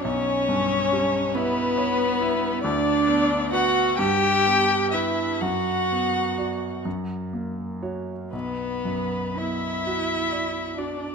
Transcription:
0.03 B1 C#4 C#5
0.49 G2
0.93 G3
1.34 B3 E4 B4
1.78 C#5
2.21 E4
2.62 D2 D4 D5
3.07 B3
3.52 F#4 B4 F#5
3.98 G2 G4 G5
4.45 B3
4.91 E4 B4 E5
5.41 F#2 F#4 F#5
5.91 B3
6.38 F#4 D5
6.85 F#2
7.33 A#3
7.82 F#4 C#5
8.32 B1 B3 B4
8.85 F#2
9.37 B3 E4 E5
9.87 F#4
10.32 D5
10.77 D4 F#4 D5

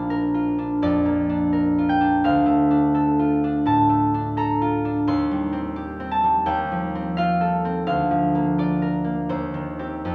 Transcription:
Already playing: A#1 A#3 D4 F4 F5
0.10 A#4
0.34 F4
0.58 D4
0.82 F2 D5
1.06 A#3
1.29 D4
1.53 A#4
1.78 F4
1.89 G5
2.01 D4
2.24 D2 F5
2.46 A3
2.71 D4
2.95 A4
3.19 F4
3.44 D4
3.66 A2 A5
3.89 A3
4.14 D4
4.37 A4 A#5
4.61 F4
4.85 D4
5.07 D#2 C6
5.31 G3
5.53 C4
5.76 G4
6.00 C4
6.11 A5
6.24 G3
6.46 D#2 G5
6.72 F3
6.95 C4
7.17 F4 F5
7.41 A4
7.65 C4
7.87 D2 F5
8.11 F3
8.35 A#3
8.58 F4 D5
8.82 A#4
9.04 A#3
9.29 D#2 C5
9.54 D#3
9.79 C4 G4
10.05 F2

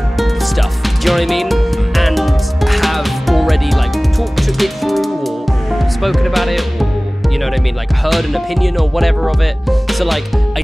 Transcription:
Already playing: A#1 D#3 F3 A#3 F5
0.18 A#1 A#4, kick, closed hi-hat
0.30 closed hi-hat
0.41 G4, closed hi-hat
0.52 A#1, kick, closed hi-hat
0.63 closed hi-hat
0.74 closed hi-hat
0.84 A#1, kick, snare, clap, closed hi-hat
0.90 closed hi-hat
0.96 closed hi-hat
1.01 closed hi-hat
1.06 D3, snare, clap, closed hi-hat
1.18 A#1, closed hi-hat
1.29 F4, closed hi-hat
1.40 closed hi-hat
1.51 A#1 A#4, kick, closed hi-hat
1.73 A#1, kick, closed hi-hat
1.95 C2 C3 G3 C4 C5 D#5, kick, closed hi-hat
2.06 closed hi-hat
2.17 G4, closed hi-hat
2.28 C2, kick, closed hi-hat
2.39 closed hi-hat
2.50 D#2, closed hi-hat
2.61 C2 G#4 G5, kick, closed hi-hat
2.67 closed hi-hat
2.72 closed hi-hat
2.78 closed hi-hat
2.83 G4, snare, clap, closed hi-hat
2.94 closed hi-hat
3.05 C3, snare, clap, closed hi-hat
3.16 closed hi-hat
3.27 C2 F4 G#5, kick, closed hi-hat
3.49 C2 G5, kick, closed hi-hat
3.71 C2 G4, kick, closed hi-hat
3.82 closed hi-hat
3.93 D#4, closed hi-hat
4.04 C2, kick, closed hi-hat
4.16 closed hi-hat
4.27 A#1, closed hi-hat
4.37 C3, kick, snare, clap, closed hi-hat, open hi-hat
4.43 closed hi-hat
4.49 closed hi-hat
4.54 closed hi-hat
4.59 D#5, snare, clap, closed hi-hat
4.71 closed hi-hat
4.82 D4, closed hi-hat
4.89 closed hi-hat
4.96 closed hi-hat
5.04 closed hi-hat
5.26 closed hi-hat
5.48 G1 G4, kick, downlifter
5.70 F4
5.81 G1, kick
6.03 D3
6.14 G1 C5, kick
6.36 A#4, snare, clap
6.58 D2, snare, clap
6.80 G2 G#4, kick
7.24 G1 A#4, kick
7.46 G4
7.57 G1, kick
7.90 G1, kick
8.12 A#2, snare, clap
8.24 G1
8.34 F4
8.57 G1 G4, kick
8.79 G1, kick
9.01 G#1 G#4, kick
9.23 G4
9.34 G#1, kick
9.56 C2
9.67 G#1 C5, kick
9.89 A#4, snare, clap
10.11 G#2, snare, clap
10.33 G#1 G#4, kick

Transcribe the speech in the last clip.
stuff. Do you know what I mean? Mhm. and have already like talked to it through or or spoken about it or you know what I mean like heard an opinion or whatever of it so like I